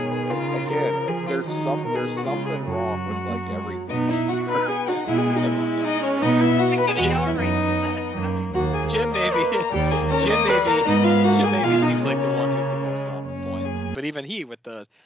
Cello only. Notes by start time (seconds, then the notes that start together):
Already playing: B2
0.31 C#3
1.08 F3
1.46 D#3
1.85 B2
2.26 C#3
2.66 F#2
3.90 B2
5.07 B2
6.22 B2
6.97 E2
7.37 F#2
8.15 F#2
8.54 D#2
9.72 D#2
10.86 G#2
11.63 B2
12.03 C#3
13.25 F#2